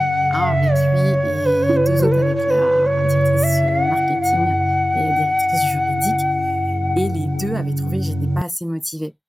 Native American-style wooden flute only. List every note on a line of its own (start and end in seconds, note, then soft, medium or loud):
0.00 0.35 F#5 loud
0.33 0.74 E5 medium
0.72 1.47 C#5 medium
1.46 1.65 B4 medium
1.63 1.78 C#5 medium
1.77 1.88 B4 medium
1.87 2.02 C#5 medium
2.00 2.13 A4 medium
2.12 2.24 B4 medium
2.22 2.36 C#5 medium
2.36 2.52 C#5 medium
2.51 2.88 B4 medium
2.86 3.45 C#5 medium
3.43 3.70 E5 medium
3.69 4.21 F#5 medium
4.21 7.04 F#5 medium